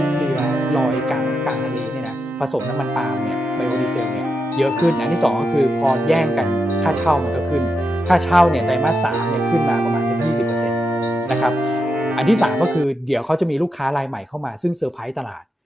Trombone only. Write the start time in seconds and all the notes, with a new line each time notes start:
Already playing: F3
0.39 D#3
0.95 D#3
2.61 D#4
3.71 D#4
4.25 D#4
4.78 F4
5.89 F4
6.97 F4
8.06 F4
8.60 F4
9.14 F4
10.22 F4
11.30 D#4
12.38 G4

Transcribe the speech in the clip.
เรือลอยกลางกลางทะเลเนี่ยนะ ผสมน้ำมันปาล์มเนี่ยไบโอดีเซลเนี่ย เยอะขึ้น อันที่ 2 ก็คือพอแย่งกัน ค่าเช่ามันก็ขึ้นค่าเช่าเนี่ยไตรมาสสามเนี่ยขึ้นมาประมาณสัก 20%นะครับ อันที่ 3 ก็คือเดี๋ยวเขาจะมีลูกค้ารายใหม่เข้ามาซึ่งเซอร์ไพรส์ตลาด